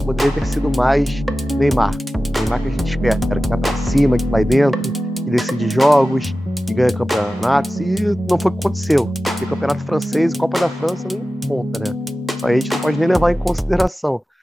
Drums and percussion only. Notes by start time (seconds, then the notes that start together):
0.20 snare, clap, closed hi-hat
0.52 closed hi-hat
0.74 closed hi-hat
1.06 closed hi-hat
1.28 cross-stick
1.39 closed hi-hat
1.50 closed hi-hat
1.71 closed hi-hat
1.93 closed hi-hat
2.00 closed hi-hat
2.07 closed hi-hat
2.25 closed hi-hat
2.36 snare, clap
2.47 closed hi-hat
2.79 closed hi-hat
3.11 closed hi-hat
3.22 closed hi-hat
3.44 closed hi-hat
3.65 snare, clap, closed hi-hat
3.98 closed hi-hat
4.19 closed hi-hat
4.52 closed hi-hat
4.73 cross-stick
4.84 closed hi-hat
4.95 closed hi-hat
5.16 closed hi-hat
5.38 snare, closed hi-hat
5.49 cross-stick, closed hi-hat
5.70 closed hi-hat
5.81 snare, clap
5.92 closed hi-hat
6.24 closed hi-hat
6.57 closed hi-hat
6.68 closed hi-hat
6.89 closed hi-hat
7.11 snare, clap, closed hi-hat
7.43 closed hi-hat
7.65 closed hi-hat
7.97 closed hi-hat
8.29 closed hi-hat
8.40 closed hi-hat
8.62 closed hi-hat
8.83 closed hi-hat
8.90 closed hi-hat
8.98 closed hi-hat
9.16 closed hi-hat
9.26 snare, clap
9.37 closed hi-hat
9.70 closed hi-hat
10.02 closed hi-hat
10.13 closed hi-hat
10.35 closed hi-hat
10.56 snare, clap, closed hi-hat
10.89 closed hi-hat
11.10 closed hi-hat
11.42 closed hi-hat
11.75 closed hi-hat
11.86 closed hi-hat
12.07 closed hi-hat
12.29 snare, closed hi-hat
12.39 closed hi-hat
12.61 closed hi-hat
12.72 snare, clap
12.83 closed hi-hat
13.15 closed hi-hat
13.47 closed hi-hat
13.58 closed hi-hat
13.80 closed hi-hat